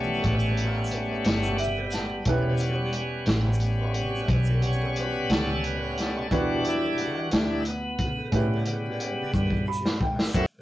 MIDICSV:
0, 0, Header, 1, 5, 480
1, 0, Start_track
1, 0, Tempo, 673401
1, 1621, Time_signature, 12, 3, 24, 8
1, 7458, End_track
2, 0, Start_track
2, 0, Title_t, "Upright piano"
2, 0, Program_c, 0, 0
2, 0, Note_on_c, 0, 61, 48
2, 0, Note_on_c, 0, 64, 40
2, 0, Note_on_c, 0, 67, 45
2, 0, Note_on_c, 0, 73, 52
2, 1137, Note_on_c, 0, 76, 55
2, 1362, Note_off_c, 0, 76, 0
2, 1383, Note_on_c, 0, 81, 49
2, 1587, Note_off_c, 0, 61, 0
2, 1590, Note_off_c, 0, 64, 0
2, 1595, Note_off_c, 0, 67, 0
2, 1596, Note_off_c, 0, 73, 0
2, 1606, Note_off_c, 0, 81, 0
2, 1617, Note_on_c, 0, 61, 55
2, 1624, Note_on_c, 0, 64, 52
2, 1630, Note_on_c, 0, 67, 54
2, 1631, Note_on_c, 0, 71, 62
2, 4471, Note_off_c, 0, 61, 0
2, 4475, Note_off_c, 0, 64, 0
2, 4478, Note_off_c, 0, 67, 0
2, 4478, Note_off_c, 0, 71, 0
2, 4497, Note_on_c, 0, 62, 46
2, 4504, Note_on_c, 0, 66, 45
2, 4506, Note_on_c, 0, 67, 49
2, 4509, Note_on_c, 0, 71, 60
2, 5912, Note_off_c, 0, 62, 0
2, 5915, Note_off_c, 0, 66, 0
2, 5916, Note_off_c, 0, 67, 0
2, 5917, Note_off_c, 0, 71, 0
2, 5929, Note_on_c, 0, 61, 44
2, 5935, Note_on_c, 0, 64, 42
2, 5939, Note_on_c, 0, 67, 40
2, 5947, Note_on_c, 0, 71, 50
2, 6900, Note_on_c, 0, 83, 51
2, 7125, Note_off_c, 0, 83, 0
2, 7143, Note_on_c, 0, 79, 45
2, 7348, Note_off_c, 0, 61, 0
2, 7351, Note_off_c, 0, 64, 0
2, 7353, Note_off_c, 0, 67, 0
2, 7357, Note_off_c, 0, 71, 0
2, 7367, Note_off_c, 0, 79, 0
2, 7380, Note_on_c, 0, 60, 44
2, 7381, Note_on_c, 0, 64, 42
2, 7385, Note_on_c, 0, 66, 41
2, 7393, Note_on_c, 0, 69, 53
2, 7458, Note_off_c, 0, 60, 0
2, 7458, Note_off_c, 0, 64, 0
2, 7458, Note_off_c, 0, 66, 0
2, 7458, Note_off_c, 0, 69, 0
2, 7458, End_track
3, 0, Start_track
3, 0, Title_t, "Tonewheel organ"
3, 0, Program_c, 1, 16
3, 0, Note_on_c, 1, 55, 46
3, 0, Note_on_c, 1, 57, 68
3, 0, Note_on_c, 1, 59, 45
3, 0, Note_on_c, 1, 61, 81
3, 1119, Note_off_c, 1, 57, 0
3, 1124, Note_off_c, 1, 61, 0
3, 1598, Note_off_c, 1, 55, 0
3, 1599, Note_off_c, 1, 59, 0
3, 1615, Note_on_c, 1, 55, 48
3, 1616, Note_on_c, 1, 59, 43
3, 1619, Note_on_c, 1, 61, 57
3, 3329, Note_on_c, 1, 73, 91
3, 3548, Note_off_c, 1, 73, 0
3, 3556, Note_on_c, 1, 71, 83
3, 3782, Note_off_c, 1, 71, 0
3, 3796, Note_on_c, 1, 69, 83
3, 4022, Note_off_c, 1, 69, 0
3, 4039, Note_on_c, 1, 71, 71
3, 4264, Note_off_c, 1, 71, 0
3, 4289, Note_on_c, 1, 69, 85
3, 4470, Note_off_c, 1, 55, 0
3, 4471, Note_off_c, 1, 59, 0
3, 4472, Note_off_c, 1, 61, 0
3, 4501, Note_on_c, 1, 52, 49
3, 4508, Note_off_c, 1, 69, 0
3, 4508, Note_on_c, 1, 55, 45
3, 4519, Note_on_c, 1, 62, 55
3, 4522, Note_on_c, 1, 66, 82
3, 4745, Note_off_c, 1, 66, 0
3, 4767, Note_on_c, 1, 64, 75
3, 4988, Note_off_c, 1, 64, 0
3, 5000, Note_on_c, 1, 66, 73
3, 5193, Note_off_c, 1, 52, 0
3, 5197, Note_off_c, 1, 55, 0
3, 5202, Note_off_c, 1, 62, 0
3, 5220, Note_on_c, 1, 52, 40
3, 5222, Note_on_c, 1, 55, 38
3, 5224, Note_off_c, 1, 66, 0
3, 5228, Note_on_c, 1, 62, 45
3, 5242, Note_on_c, 1, 64, 81
3, 5437, Note_off_c, 1, 52, 0
3, 5438, Note_off_c, 1, 55, 0
3, 5442, Note_off_c, 1, 62, 0
3, 5465, Note_off_c, 1, 64, 0
3, 5477, Note_on_c, 1, 59, 76
3, 5946, Note_off_c, 1, 59, 0
3, 5949, Note_on_c, 1, 49, 50
3, 5951, Note_on_c, 1, 55, 39
3, 5954, Note_on_c, 1, 59, 53
3, 6638, Note_off_c, 1, 49, 0
3, 6639, Note_off_c, 1, 55, 0
3, 6640, Note_off_c, 1, 59, 0
3, 6671, Note_on_c, 1, 55, 36
3, 6673, Note_on_c, 1, 49, 43
3, 6680, Note_on_c, 1, 59, 46
3, 6884, Note_off_c, 1, 55, 0
3, 6885, Note_off_c, 1, 49, 0
3, 6888, Note_off_c, 1, 59, 0
3, 7368, Note_on_c, 1, 52, 42
3, 7373, Note_on_c, 1, 54, 47
3, 7375, Note_on_c, 1, 60, 54
3, 7385, Note_on_c, 1, 76, 81
3, 7458, Note_off_c, 1, 52, 0
3, 7458, Note_off_c, 1, 54, 0
3, 7458, Note_off_c, 1, 60, 0
3, 7458, Note_off_c, 1, 76, 0
3, 7458, End_track
4, 0, Start_track
4, 0, Title_t, "Fingered electric bass"
4, 0, Program_c, 2, 33
4, 0, Note_on_c, 2, 35, 79
4, 159, Note_off_c, 2, 35, 0
4, 174, Note_on_c, 2, 33, 72
4, 876, Note_off_c, 2, 33, 0
4, 897, Note_on_c, 2, 31, 68
4, 1598, Note_off_c, 2, 31, 0
4, 1611, Note_on_c, 2, 28, 73
4, 2314, Note_off_c, 2, 28, 0
4, 2330, Note_on_c, 2, 33, 88
4, 3034, Note_off_c, 2, 33, 0
4, 3053, Note_on_c, 2, 35, 65
4, 3756, Note_off_c, 2, 35, 0
4, 3777, Note_on_c, 2, 37, 72
4, 4478, Note_off_c, 2, 37, 0
4, 4502, Note_on_c, 2, 40, 71
4, 5201, Note_off_c, 2, 40, 0
4, 5225, Note_on_c, 2, 38, 83
4, 5922, Note_off_c, 2, 38, 0
4, 5934, Note_on_c, 2, 45, 71
4, 6637, Note_off_c, 2, 45, 0
4, 6655, Note_on_c, 2, 43, 68
4, 7358, Note_off_c, 2, 43, 0
4, 7373, Note_on_c, 2, 42, 60
4, 7458, Note_off_c, 2, 42, 0
4, 7458, End_track
5, 0, Start_track
5, 0, Title_t, "Drums"
5, 170, Note_on_c, 9, 42, 65
5, 172, Note_on_c, 9, 36, 60
5, 241, Note_off_c, 9, 42, 0
5, 243, Note_off_c, 9, 36, 0
5, 409, Note_on_c, 9, 42, 53
5, 480, Note_off_c, 9, 42, 0
5, 651, Note_on_c, 9, 42, 54
5, 723, Note_off_c, 9, 42, 0
5, 888, Note_on_c, 9, 42, 70
5, 900, Note_on_c, 9, 38, 92
5, 959, Note_off_c, 9, 42, 0
5, 971, Note_off_c, 9, 38, 0
5, 1129, Note_on_c, 9, 42, 58
5, 1200, Note_off_c, 9, 42, 0
5, 1367, Note_on_c, 9, 42, 55
5, 1379, Note_on_c, 9, 38, 29
5, 1438, Note_off_c, 9, 42, 0
5, 1450, Note_off_c, 9, 38, 0
5, 1607, Note_on_c, 9, 42, 84
5, 1610, Note_on_c, 9, 36, 100
5, 1678, Note_off_c, 9, 42, 0
5, 1681, Note_off_c, 9, 36, 0
5, 1853, Note_on_c, 9, 42, 52
5, 1924, Note_off_c, 9, 42, 0
5, 2087, Note_on_c, 9, 42, 54
5, 2158, Note_off_c, 9, 42, 0
5, 2324, Note_on_c, 9, 42, 56
5, 2336, Note_on_c, 9, 38, 81
5, 2395, Note_off_c, 9, 42, 0
5, 2407, Note_off_c, 9, 38, 0
5, 2567, Note_on_c, 9, 42, 43
5, 2638, Note_off_c, 9, 42, 0
5, 2811, Note_on_c, 9, 42, 50
5, 2882, Note_off_c, 9, 42, 0
5, 3054, Note_on_c, 9, 36, 73
5, 3054, Note_on_c, 9, 42, 64
5, 3125, Note_off_c, 9, 36, 0
5, 3125, Note_off_c, 9, 42, 0
5, 3295, Note_on_c, 9, 42, 50
5, 3366, Note_off_c, 9, 42, 0
5, 3536, Note_on_c, 9, 42, 50
5, 3607, Note_off_c, 9, 42, 0
5, 3777, Note_on_c, 9, 42, 66
5, 3789, Note_on_c, 9, 38, 97
5, 3848, Note_off_c, 9, 42, 0
5, 3860, Note_off_c, 9, 38, 0
5, 4020, Note_on_c, 9, 42, 52
5, 4091, Note_off_c, 9, 42, 0
5, 4261, Note_on_c, 9, 42, 52
5, 4273, Note_on_c, 9, 38, 28
5, 4332, Note_off_c, 9, 42, 0
5, 4344, Note_off_c, 9, 38, 0
5, 4499, Note_on_c, 9, 36, 107
5, 4503, Note_on_c, 9, 42, 70
5, 4571, Note_off_c, 9, 36, 0
5, 4575, Note_off_c, 9, 42, 0
5, 4738, Note_on_c, 9, 42, 56
5, 4809, Note_off_c, 9, 42, 0
5, 4975, Note_on_c, 9, 42, 48
5, 5046, Note_off_c, 9, 42, 0
5, 5214, Note_on_c, 9, 42, 65
5, 5226, Note_on_c, 9, 38, 86
5, 5285, Note_off_c, 9, 42, 0
5, 5297, Note_off_c, 9, 38, 0
5, 5454, Note_on_c, 9, 42, 53
5, 5526, Note_off_c, 9, 42, 0
5, 5693, Note_on_c, 9, 42, 58
5, 5695, Note_on_c, 9, 36, 68
5, 5764, Note_off_c, 9, 42, 0
5, 5766, Note_off_c, 9, 36, 0
5, 5932, Note_on_c, 9, 42, 65
5, 5933, Note_on_c, 9, 36, 58
5, 6003, Note_off_c, 9, 42, 0
5, 6004, Note_off_c, 9, 36, 0
5, 6170, Note_on_c, 9, 42, 56
5, 6241, Note_off_c, 9, 42, 0
5, 6416, Note_on_c, 9, 42, 55
5, 6487, Note_off_c, 9, 42, 0
5, 6654, Note_on_c, 9, 36, 57
5, 6726, Note_off_c, 9, 36, 0
5, 6775, Note_on_c, 9, 36, 54
5, 6846, Note_off_c, 9, 36, 0
5, 7025, Note_on_c, 9, 38, 52
5, 7096, Note_off_c, 9, 38, 0
5, 7133, Note_on_c, 9, 36, 82
5, 7204, Note_off_c, 9, 36, 0
5, 7264, Note_on_c, 9, 38, 62
5, 7335, Note_off_c, 9, 38, 0
5, 7373, Note_on_c, 9, 36, 96
5, 7374, Note_on_c, 9, 42, 72
5, 7374, Note_on_c, 9, 49, 71
5, 7445, Note_off_c, 9, 36, 0
5, 7445, Note_off_c, 9, 42, 0
5, 7445, Note_off_c, 9, 49, 0
5, 7458, End_track
0, 0, End_of_file